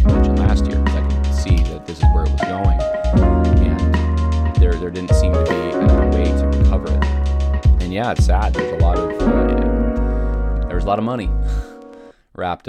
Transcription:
Already playing: sub bass G#1
0.05 felt piano G#3 B3, kick
0.09 sub bass C#2, felt piano C#4 D#4, closed hi-hat
0.15 felt piano F#4
0.37 closed hi-hat
0.45 kick, closed hi-hat
0.71 sub bass C#2, closed hi-hat
0.86 cross-stick, closed hi-hat
1.10 closed hi-hat
1.24 closed hi-hat
1.48 sub bass B1, kick, closed hi-hat
1.65 closed hi-hat
1.88 closed hi-hat
2.00 sub bass C#2, felt piano G#5, kick, closed hi-hat
2.26 closed hi-hat
2.38 felt piano F5, closed hi-hat
2.43 cross-stick
2.64 kick, closed hi-hat
2.79 felt piano D#5, closed hi-hat
3.03 sub bass A#1, closed hi-hat
3.13 felt piano F#3 A#3, kick
3.17 sub bass D#2, felt piano C#4 D#4, closed hi-hat
3.22 felt piano F4
3.44 closed hi-hat
3.53 kick, closed hi-hat
3.79 sub bass D#2, closed hi-hat
3.94 cross-stick, closed hi-hat
4.17 closed hi-hat
4.32 closed hi-hat
4.55 sub bass C#2, kick, closed hi-hat
4.72 closed hi-hat
4.96 closed hi-hat
5.08 sub bass D#2, felt piano A#4 D#5, kick, closed hi-hat
5.33 felt piano G#4 C#5, closed hi-hat
5.46 felt piano F4 A#4, closed hi-hat
5.51 cross-stick
5.72 felt piano C#4 F#4, closed hi-hat
5.81 felt piano G#3 B3
5.86 sub bass C#2, felt piano C#4 D#4, kick, closed hi-hat
5.91 felt piano F4
5.97 felt piano F#4
6.12 closed hi-hat
6.25 closed hi-hat
6.52 closed hi-hat
6.61 kick, closed hi-hat
6.87 sub bass C#2, closed hi-hat
7.02 cross-stick, closed hi-hat
7.26 closed hi-hat
7.40 closed hi-hat
7.63 sub bass C#2, kick, closed hi-hat
7.80 closed hi-hat
8.04 closed hi-hat
8.16 sub bass B1, kick, closed hi-hat
8.42 closed hi-hat
8.54 felt piano F#4 B4, closed hi-hat
8.59 cross-stick
8.80 kick, closed hi-hat
8.94 felt piano D#4 G#4, closed hi-hat
9.19 sub bass D#1, felt piano C#4 F#4, closed hi-hat
9.26 felt piano A#3 B3
9.31 sub bass G#1, felt piano C#4 D#4
9.36 felt piano F#4
9.96 sub bass G#1
10.73 sub bass F#1
11.25 sub bass G#1

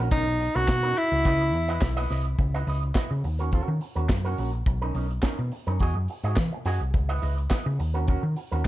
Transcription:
0.00 clean electric guitar C#4
0.11 picked electric bass B1, clean electric guitar C#4 D#4 A#4, tenor saxophone D#4, kick, closed hi-hat
0.27 muted clean electric guitar stroke
0.40 muted clean electric guitar stroke, open hi-hat
0.55 picked electric bass B1, clean electric guitar C#4 D#4 A#4, tenor saxophone F#4, closed hi-hat
0.68 picked electric bass B2, muted clean electric guitar stroke, kick, snare, clap, closed hi-hat
0.83 clean electric guitar C#4 D#4 A#4
0.97 tenor saxophone E4, muted clean electric guitar stroke, open hi-hat
1.12 picked electric bass C#2, muted clean electric guitar stroke, closed hi-hat
1.24 picked electric bass C#2, clean electric guitar E4 B4 D#5, kick, closed hi-hat
1.42 muted clean electric guitar stroke
1.53 picked electric bass E2, muted clean electric guitar stroke, open hi-hat
1.68 clean electric guitar E4 B4 D#5, closed hi-hat
1.81 picked electric bass B1, muted clean electric guitar stroke, kick, snare, clap, closed hi-hat
1.97 clean electric guitar E4 B4 D#5
2.10 picked electric bass C2, clean electric guitar E4 B4 D#5, snare, open hi-hat
2.25 muted clean electric guitar stroke, closed hi-hat
2.38 picked electric bass C#2, muted clean electric guitar stroke, kick, closed hi-hat
2.54 clean electric guitar E4 B4 D#5
2.67 picked electric bass C#2, clean electric guitar E4 B4 D#5, open hi-hat
2.83 muted clean electric guitar stroke, closed hi-hat
2.95 clean electric guitar E4 B4 D#5, kick, snare, clap, closed hi-hat
3.11 picked electric bass C#3, muted clean electric guitar stroke
3.24 picked electric bass D#2, muted clean electric guitar stroke, open hi-hat
3.39 clean electric guitar C#4 F#4 A#4, closed hi-hat
3.52 clean electric guitar C#4 F#4 A#4, kick, closed hi-hat
3.68 picked electric bass D#3, muted clean electric guitar stroke
3.81 muted clean electric guitar stroke, open hi-hat
3.95 picked electric bass D#2, clean electric guitar C#4 F#4 A#4, closed hi-hat
4.08 picked electric bass F#2, muted clean electric guitar stroke, kick, snare, clap, closed hi-hat
4.25 clean electric guitar C#4 F#4 A#4
4.38 picked electric bass A#1, clean electric guitar C#4 F#4 A#4, open hi-hat
4.53 closed hi-hat
4.66 picked electric bass B1, muted clean electric guitar stroke, kick, closed hi-hat
4.82 clean electric guitar C#4 D#4 A#4
4.95 picked electric bass B1, clean electric guitar C#4 D#4 A#4, open hi-hat
5.10 muted clean electric guitar stroke, closed hi-hat
5.23 clean electric guitar C#4 D#4 A#4, kick, snare, clap, closed hi-hat
5.38 picked electric bass B2, muted clean electric guitar stroke
5.52 muted clean electric guitar stroke, open hi-hat
5.67 picked electric bass F#2, clean electric guitar C#4 D#4 A#4, closed hi-hat
5.79 picked electric bass E2, clean electric guitar F#4 G#4 D#5, kick, closed hi-hat
5.95 picked electric bass F#2, muted clean electric guitar stroke
6.08 muted clean electric guitar stroke, open hi-hat
6.23 picked electric bass G#2, clean electric guitar F#4 G#4 D#5, closed hi-hat
6.36 picked electric bass E3, kick, snare, clap, closed hi-hat
6.53 muted clean electric guitar stroke
6.65 picked electric bass F#2, clean electric guitar F#4 G#4 D#5, snare, open hi-hat
6.80 picked electric bass C2, muted clean electric guitar stroke, closed hi-hat
6.94 picked electric bass C#2, muted clean electric guitar stroke, kick, closed hi-hat
7.09 clean electric guitar E4 B4 D#5
7.22 picked electric bass C#2, clean electric guitar E4 B4 D#5, open hi-hat
7.38 muted clean electric guitar stroke, closed hi-hat
7.50 clean electric guitar E4 B4 D#5, kick, snare, clap, closed hi-hat
7.65 picked electric bass C#3, muted clean electric guitar stroke
7.79 picked electric bass D#2, muted clean electric guitar stroke, open hi-hat
7.94 clean electric guitar C#4 F#4 A#4, closed hi-hat
8.08 clean electric guitar C#4 F#4 A#4, kick, closed hi-hat
8.23 picked electric bass D#3, muted clean electric guitar stroke
8.36 muted clean electric guitar stroke, open hi-hat
8.52 picked electric bass D#2, clean electric guitar C#4 F#4 A#4, closed hi-hat
8.64 closed hi-hat

